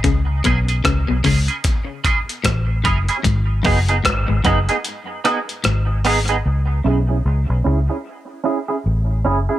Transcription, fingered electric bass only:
X:1
M:4/4
L:1/16
Q:"Swing 16ths" 1/4=75
K:C#m
V:1 name="Fingered electric bass" clef=bass
C,,2 B,,,2 C,, B,,, C,, z4 z A,,,2 F,,, z | G,,,2 F,,,2 G,,, G,,, F,,, z4 z G,,,4 | C,,2 B,,,2 C,, B,,, C,, z4 z A,,,2 F,,, z |]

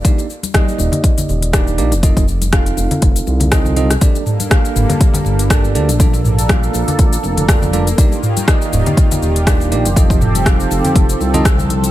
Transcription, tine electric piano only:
X:1
M:4/4
L:1/16
Q:"Swing 16ths" 1/4=121
K:Eblyd
V:1 name="Tine electric piano"
[B,DEGd]2 z2 [B,EGde]8 [B,DEGd]2 [B,DEGd] z | [CEFAe]2 z2 [CEFAf]8 [CEFAe]2 [CEFAe] z | [B,DGAd]2 z2 [B,DGAf]8 [B,DGAd]2 [B,DGAd] z | [B,DFAd]2 z2 [B,DFAf]8 [B,DFAd]2 [B,DFAd] z |
[B,DEGd]2 z2 [B,EGde]8 [B,DEGd]2 [B,DEGd] z | [CEFAe]2 z2 [CEFAf]6- [CEFAf] [CEFAe] z4 |]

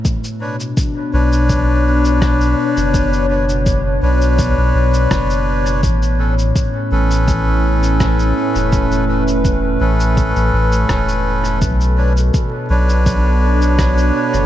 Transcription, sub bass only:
X:1
M:4/4
L:1/16
Q:1/4=83
K:Bm
V:1 name="Sub bass" clef=bass
z6 B,,,8 z F,,,- | F,,,6 B,,,3 B,,, B,,,2 F,,,4 | A,,,4 z2 A,,,8 z E,,,- | E,,,6 A,,,3 A,,, A,,,2 E,,,4 |
B,,,4 z2 B,,,8 z F,,, |]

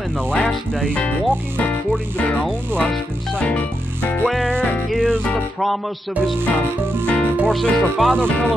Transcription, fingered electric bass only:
X:1
M:4/4
L:1/8
Q:1/4=196
K:Bb
V:1 name="Fingered electric bass" clef=bass
G,,,4 G,,,2 B,,,2 | B,,,4 B,,,2 D,,2 | B,,,4 B,,,2 D,,2 | F,,,4 F,,,2 A,,,2 |
G,,,4 z4 | B,,,4 B,,,2 D,,2 | B,,,4 B,,,2 D,,2 |]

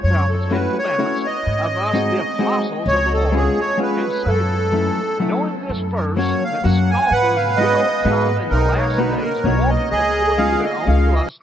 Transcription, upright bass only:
X:1
M:3/4
L:1/8
Q:"Swing" 1/4=127
K:F#m
V:1 name="Upright bass" clef=bass
F,,4 z2 | G,,4 z2 | C,,4 z2 | F,,4 z2 |
[K:F#] F,,4 F,,2 | G,,4 G,,2 | B,,,4 B,,,2 | C,,4 C,,2 |]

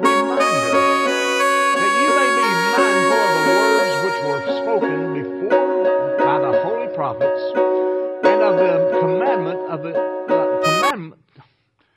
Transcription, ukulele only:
X:1
M:4/4
L:1/8
Q:"Swing 16ths" 1/4=88
K:F#
V:1 name="Ukulele"
[CFAc] [CFc] [CFAc] [CFc]2 [CFc] [CFAc]2 | [CFAc] [CFc] [CFAc] [CFc]2 [CFc] [CFAc]2 | [DFBc] [DFc] [DFBc] [DFc]2 [DFc] [DFBc]2 | [DFBc] [DFc] [DFBc] [DFc]2 [DFc] [DFBc]2 |]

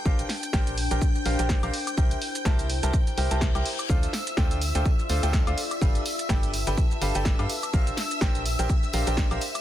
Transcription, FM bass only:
X:1
M:4/4
L:1/16
Q:"Swing 16ths" 1/4=125
K:Bblyd
V:1 name="FM bass" clef=bass
B,,, z3 B,,,3 B,,, z2 B,,, B,,,2 B,,, z2 | C,, z3 C,,3 C,, z2 C,, C,,2 C,, z2 | D,, z3 D,,3 D,, z2 D,, D,,2 D,, z2 | G,,, z3 G,,,3 G,,, z2 G,,, G,,,2 G,, z2 |
B,,, z3 B,,,3 B,,, z2 B,,, B,,,2 B,,, z2 |]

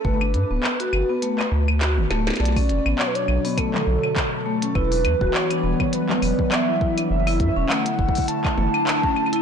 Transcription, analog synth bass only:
X:1
M:4/4
L:1/16
Q:"Swing 16ths" 1/4=102
K:Bm
V:1 name="Analog synth bass" clef=bass
G,,,2 G,, D,,, z2 G,,, z3 D,,3 G,,, D,,, z | B,,,2 F,,, A,,, z2 B,,, z3 B,,, z4 z | E,,,2 E,, D,,, z2 E,,, z3 E,,, z4 z | F,,,2 F,, E,,, z2 F,,, z3 F,,, z4 z |]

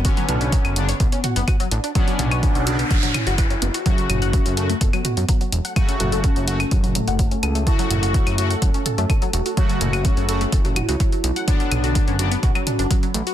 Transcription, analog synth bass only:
X:1
M:4/4
L:1/16
Q:1/4=126
K:F#m
V:1 name="Analog synth bass" clef=bass
z2 B,,,2 z F,,,2 z B,,, z2 F,,, z2 A,,, z | z2 B,,,2 z B,,,2 z F,,, z2 F,,,2 z F,,, z | z2 F,,,2 z F,,2 z F,,, z2 F,, z2 E,,, z | z2 F,,,2 z F,,,2 z F,,,2 z F,,,2 z C,,2 |
z2 F,,,2 z F,,2 z F,,, z2 F,, z2 E,,, z | z2 F,,,2 z F,,,2 z F,,,2 z C,, z2 B,,, z | z2 B,,,2 z F,,,2 z B,,, z2 F,,, z2 A,,, z |]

